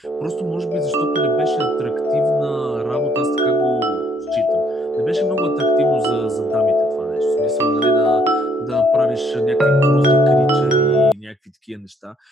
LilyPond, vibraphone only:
\new Staff \with { instrumentName = "Vibraphone" } { \time 5/4 \key d \major \tempo 4 = 135 r4. d''8 r8 e''8 fis''8 r4 e''8 | r4. d''8 r8 e''8 fis''8 r4 e''8 | r4 a'8 d''8 r8 e''8 fis''8 r4 e''8 | r4 a'8 d''8 r8 e''8 fis''8 r4 e''8 |
r4 a'8 d''8 r8 e''8 fis''8 r4 e''8 | }